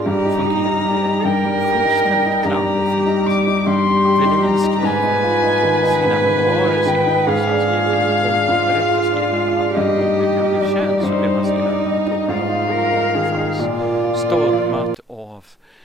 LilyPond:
<<
  \new Staff \with { instrumentName = "Violin" } { \time 12/8 \key ees \major \tempo 4. = 49 bes''4. g''4. bes''4 d'''8 c'''4 bes''8 | aes''4. aes''4 g''8 f''2. | ees''4 d''8 c''8 d''8 ees''8 f''4. d''4. | }
  \new Staff \with { instrumentName = "Cello" } { \time 12/8 \key ees \major g'8 ees'8 g'8 bes'4. g'4. g'4. | ces''2. aes'4. f'4. | g'4. ees'4. f'8 bes'8 aes'8 f'4. | }
  \new Staff \with { instrumentName = "Grand piano" } { \time 12/8 \key ees \major g,16 ees'16 g'16 ees'16 g16 ees'16 g,16 g16 g'16 ees'16 g16 ees'16 g,16 g16 g'16 ees'16 g16 ees'16 g,16 g16 g'16 ees'16 g16 ees'16 | aes,16 ees'16 f'16 ees'16 ees16 ees'16 aes,16 ees16 f'16 ees'16 ees16 ees'16 aes,16 d'16 f'16 d'16 aes16 d'16 aes,16 aes16 f'16 d'16 aes16 d'16 | g,16 ees'16 g'16 ees'16 g16 ees'16 g,16 g16 g'16 ees'16 g16 ees'16 aes,16 ees'16 f'16 ees'16 ees16 ees'16 bes,16 bes16 f'16 bes16 f16 bes16 | }
>>